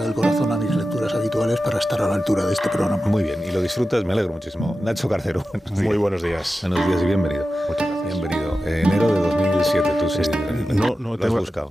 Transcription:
0.00 0.23 D4 medium
0.00 1.26 G4 medium
0.00 0.19 D#5 loud
0.22 5.63 D4 medium
0.22 5.63 D5 loud
0.22 taiko high soft
0.69 taiko high medium
2.58 taiko rim medium
4.60 taiko high medium
6.24 taiko rim soft
6.75 7.79 D4 medium
6.75 8.25 D5 loud
6.75 taiko rim medium
7.80 8.38 D4 medium
8.24 8.33 G5 medium
8.32 8.91 D#4 medium
8.32 8.84 D#5 medium
8.83 8.92 D4 medium
8.83 10.36 D5 loud
8.83 taiko high medium
8.92 9.00 D4 medium
9.00 9.08 D4 medium
9.08 9.15 D4 medium
9.16 9.24 D4 medium
9.24 9.30 D4 soft
9.31 9.38 D4 medium
9.38 9.44 D4 soft
9.44 9.52 D4 medium
9.52 9.59 D4 soft
9.59 9.67 D4 medium
9.67 9.84 D4 medium
9.85 10.39 D4 medium
10.33 10.77 D#4 medium
10.33 10.84 D#5 medium
10.77 10.88 D#4 medium
10.82 10.89 D4 medium
10.82 10.89 D5 medium
10.82 taiko rim medium

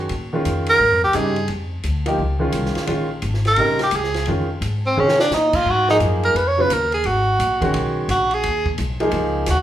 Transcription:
0.00 0.11 D#3 medium
0.00 0.11 G#3 soft
0.00 0.11 C#4 soft
0.00 0.12 F#4 medium
0.09 0.45 A#2 medium
0.09 ride medium
0.33 0.78 D#3 medium
0.33 0.78 G#3 medium
0.33 0.79 C#4 medium
0.33 0.79 F4 medium
0.45 0.79 F2 medium
0.45 hi-hat pedal medium
0.45 ride medium
0.66 1.01 A#4 loud
0.66 ride medium
0.80 0.92 G#2 medium
0.92 1.03 F2 medium
1.03 1.14 C#2 medium
1.03 1.17 G4 medium
1.13 1.48 G2 medium
1.13 1.34 C#3 medium
1.13 1.35 G3 medium
1.13 1.35 C4 medium
1.13 1.35 D#4 medium
1.13 1.50 G#4 medium
1.13 hi-hat pedal medium
1.13 ride medium
1.36 ride soft
1.48 1.83 F2 medium
1.48 ride medium
1.83 2.18 D2 medium
1.83 hi-hat pedal medium
1.83 ride medium
2.06 2.17 F3 medium
2.06 2.18 A#3 medium
2.06 2.18 D#4 medium
2.06 2.18 G4 medium
2.06 ride medium
2.18 2.52 C#2 medium
2.39 2.85 D#3 medium
2.39 2.85 G#3 medium
2.39 2.86 C#4 medium
2.39 2.86 F4 medium
2.52 2.74 C2 medium
2.52 hi-hat pedal medium
2.52 ride medium
2.65 snare soft
2.75 muted upright bass stroke soft
2.75 snare soft
2.75 ride soft
2.87 3.22 A#1 medium
2.87 3.08 D#3 medium
2.87 3.08 G#3 medium
2.87 3.09 C#4 medium
2.87 3.09 F4 medium
2.87 ride medium
3.22 3.57 G#1 medium
3.22 hi-hat pedal soft
3.22 ride medium
3.34 snare soft
3.45 3.79 A#4 medium
3.45 snare soft
3.45 ride soft
3.56 3.91 A#1 medium
3.56 3.78 C#3 medium
3.56 3.78 G3 medium
3.56 3.78 C4 medium
3.56 3.79 D#4 medium
3.56 ride medium
3.79 snare soft
3.79 ride soft
3.83 3.98 G4 medium
3.91 4.26 C#2 medium
3.91 hi-hat pedal medium
3.91 ride medium
3.96 4.29 G#4 medium
4.04 snare soft
4.14 snare soft
4.14 ride soft
4.25 4.61 F2 medium
4.25 4.48 D#3 medium
4.25 4.48 G#3 soft
4.25 4.48 C#4 medium
4.25 4.49 F4 medium
4.25 ride medium
4.61 4.95 G#2 medium
4.61 hi-hat pedal soft
4.61 ride medium
4.86 5.01 C4 medium
4.96 5.30 C3 medium
4.96 5.17 D#3 medium
4.96 5.17 G#3 medium
4.96 5.17 C#4 medium
4.96 5.20 C#4 medium
4.96 5.18 G#4 medium
5.08 snare medium
5.19 5.35 D4 medium
5.19 snare medium
5.31 5.65 A#2 medium
5.31 5.57 D#4 medium
5.31 snare medium
5.31 hi-hat pedal medium
5.53 5.71 F4 medium
5.53 kick medium
5.53 crash medium
5.66 5.99 G#2 medium
5.70 5.90 F#4 loud
5.88 6.33 F3 medium
5.88 6.34 A#3 medium
5.88 6.33 D#4 medium
5.88 5.97 D#4 medium
5.88 6.34 G#4 medium
5.88 snare soft
6.00 6.34 F#2 medium
6.00 hi-hat pedal soft
6.00 ride medium
6.23 6.38 A#4 loud
6.23 ride soft
6.34 6.69 F2 medium
6.34 6.49 B4 medium
6.34 ride medium
6.48 6.62 C#5 medium
6.57 6.69 C#3 medium
6.57 6.69 F#3 medium
6.57 6.69 B3 medium
6.57 6.70 F4 medium
6.57 6.74 B4 medium
6.69 7.04 D#2 medium
6.69 6.93 A#4 medium
6.69 hi-hat pedal medium
6.69 ride medium
6.92 7.07 G#4 medium
6.92 ride soft
7.04 7.39 G#1 medium
7.04 7.75 F#4 medium
7.04 ride medium
7.39 7.73 A#1 medium
7.39 hi-hat pedal soft
7.39 ride medium
7.61 8.06 D#3 medium
7.61 8.07 G#3 medium
7.61 8.07 C#4 medium
7.61 8.07 F#4 medium
7.61 kick medium
7.61 ride soft
7.74 8.08 B1 medium
7.74 ride medium
8.08 8.43 A#1 medium
8.08 8.35 F#4 medium
8.08 hi-hat pedal soft
8.08 ride medium
8.31 8.68 G#4 loud
8.31 ride soft
8.43 8.78 D#2 medium
8.43 ride medium
8.66 kick medium
8.78 9.12 B1 medium
8.78 hi-hat pedal medium
8.78 ride medium
9.00 9.45 F3 medium
9.00 9.45 A#3 medium
9.00 9.46 D#4 medium
9.00 9.46 G#4 medium
9.00 ride soft
9.11 9.47 C#2 medium
9.11 ride medium
9.46 9.62 D#2 medium
9.46 snare soft
9.46 hi-hat pedal medium
9.46 ride medium
9.51 9.62 F#4 medium

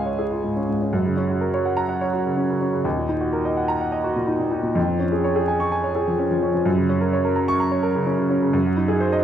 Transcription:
0.00 0.89 C#2 medium
0.00 0.44 G#2 soft
0.00 0.56 C#4 medium
0.00 0.31 F4 soft
0.00 0.19 G#4 medium
0.00 0.06 C#5 medium
0.00 0.95 F5 medium
0.00 0.95 G#5 medium
0.06 0.26 C#5 medium
0.19 0.39 G#4 medium
0.31 0.51 F4 medium
0.44 0.64 G#2 soft
0.56 0.76 C#4 soft
0.69 0.88 G#2 soft
0.81 0.93 C#4 soft
0.93 2.81 F#2 medium
1.05 1.24 C#3 medium
1.17 1.36 C#4 medium
1.30 1.48 F#4 medium
1.41 1.60 A#4 medium
1.54 1.72 C#5 medium
1.65 1.84 F#5 medium
1.77 1.96 A#5 medium
1.89 2.08 F#5 medium
2.01 2.20 C#5 medium
2.13 2.32 F#4 medium
2.26 2.44 C#3 medium
2.37 2.56 C#4 medium
2.49 2.68 C#3 medium
2.61 2.80 C#4 medium
2.73 2.85 C#3 medium
2.85 4.72 D#2 medium
2.97 3.16 A#2 soft
3.09 3.28 D#4 medium
3.21 3.40 F#4 medium
3.33 3.52 A#4 medium
3.45 3.64 D#5 medium
3.57 3.76 F#5 medium
3.68 3.87 A#5 medium
3.81 4.00 F#5 medium
3.92 4.11 D#5 medium
4.04 4.23 F#4 medium
4.16 4.35 A#2 medium
4.27 4.47 D#4 medium
4.39 4.59 A#2 medium
4.51 4.71 D#4 medium
4.63 4.76 A#2 medium
4.75 6.62 F2 medium
4.87 5.07 F3 medium
4.99 5.19 C#4 medium
5.12 5.31 G#4 medium
5.24 5.43 C#5 medium
5.36 5.55 G#4 medium
5.48 5.67 G#5 medium
5.60 5.79 C#6 medium
5.72 5.91 G#5 medium
5.84 6.03 C#5 medium
5.95 6.14 G#4 medium
6.08 6.27 F3 medium
6.19 6.38 C#4 medium
6.31 6.50 F3 medium
6.43 6.62 C#4 medium
6.54 6.66 F3 medium
6.66 8.49 F#2 medium
6.77 6.97 C#3 medium
6.89 7.09 C#4 medium
7.01 7.20 A#4 medium
7.13 7.32 C#5 medium
7.25 7.44 A#4 medium
7.36 7.55 A#5 medium
7.48 7.67 C#6 loud
7.60 7.79 A#5 medium
7.71 7.91 C#5 medium
7.83 8.02 A#4 medium
7.95 8.14 C#3 medium
8.06 8.26 C#4 medium
8.18 8.37 C#3 medium
8.30 8.49 C#4 medium
8.41 8.54 C#3 medium
8.53 9.24 F#2 medium
8.66 8.84 F#3 medium
8.77 8.96 D#4 medium
8.88 9.08 G#4 medium
9.00 9.20 C5 medium
9.13 9.24 D#5 medium

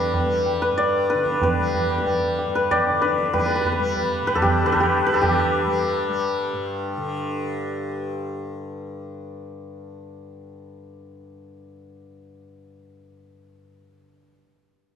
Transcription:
0.00 0.70 G2 medium
0.00 1.15 D3 medium
0.00 0.26 G3 medium
0.00 0.61 B4 medium
0.00 0.77 D5 medium
0.14 tabla tin medium
0.14 tabla ge medium
0.26 1.58 G3 medium
0.46 tabla tin medium
0.62 1.09 B4 medium
0.71 2.46 G2 medium
0.78 2.71 D5 loud
0.78 tabla tin medium
1.10 1.43 B4 medium
1.10 tabla te medium
1.15 2.90 D3 medium
1.15 tabla te medium
1.26 tabla ke medium
1.34 tabla te medium
1.41 2.55 B4 medium
1.41 tabla tin loud
1.41 tabla ge loud
1.58 2.02 G3 medium
1.74 tabla tin medium
1.74 tabla ge medium
1.90 tabla na medium
1.98 3.35 G3 medium
1.98 tabla ke medium
2.07 tabla tin medium
2.07 tabla ge medium
2.39 tabla tin medium
2.47 4.22 G2 medium
2.55 3.01 B4 medium
2.71 5.17 D5 loud
2.71 tabla na medium
2.71 tabla ge medium
2.87 4.62 D3 medium
2.87 tabla te medium
3.02 3.33 B4 loud
3.02 tabla te medium
3.10 tabla te medium
3.18 tabla ke medium
3.26 tabla te medium
3.33 3.79 G3 medium
3.33 3.39 B4 medium
3.33 tabla tin loud
3.33 tabla ge medium
3.39 3.45 B4 medium
3.46 3.50 B4 medium
3.50 3.55 B4 medium
3.55 3.61 B4 medium
3.61 3.66 B4 medium
3.61 tabla tin medium
3.61 tabla ge medium
3.66 3.72 B4 medium
3.72 4.27 B4 medium
3.79 5.07 G3 medium
3.97 tabla tin medium
3.97 tabla ge medium
4.22 6.53 G2 medium
4.27 4.65 B4 loud
4.27 tabla na medium
4.35 4.72 A4 loud
4.35 tabla tin medium
4.35 tabla ge medium
4.42 4.80 G4 medium
4.42 tabla na loud
4.42 tabla ge loud
4.63 5.22 D3 medium
4.63 5.06 B4 loud
4.68 tabla na medium
4.72 5.13 A4 loud
4.72 tabla tin medium
4.72 tabla ge medium
4.80 5.21 G4 medium
4.80 tabla na loud
4.80 tabla ge medium
5.07 5.66 G3 medium
5.07 7.81 B4 loud
5.07 tabla na medium
5.14 8.06 A4 medium
5.14 tabla tin medium
5.14 tabla ge medium
5.21 6.97 D3 medium
5.21 8.35 G4 medium
5.21 tabla na loud
5.21 tabla ge loud
5.66 6.09 G3 medium
6.09 12.63 G3 medium
6.53 13.68 G2 medium
6.97 14.12 D3 medium

